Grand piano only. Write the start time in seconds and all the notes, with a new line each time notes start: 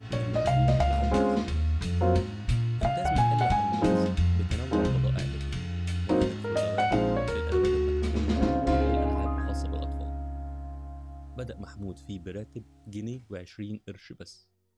0.13 C#5
0.35 D#5
0.47 F5
0.68 D#5
0.80 F5
1.11 G#3 C4 C#4 F4
2.01 F#3 A#3 C4 F4
2.81 E5 F5
3.05 F#5
3.18 G#5
3.41 F#5
3.52 G#5
3.81 F3 G#3 C4 D#4
4.71 F3 G#3 C4 D#4
6.09 F#3 A#3 C4 D#4
6.44 A#4
6.56 D#5
6.78 F#5
6.91 F3 G#3 C4 D#4 F5
7.16 C#5
7.28 A#4
7.52 F#4
8.36 C#3 C4
8.41 D#4 F4
8.47 F4
8.61 C#3 C4
8.67 D#4 F4
8.72 F4
8.80 G#4
8.87 C5
8.96 D#5
9.05 G#5
9.15 C6
9.26 D#6
9.38 G#6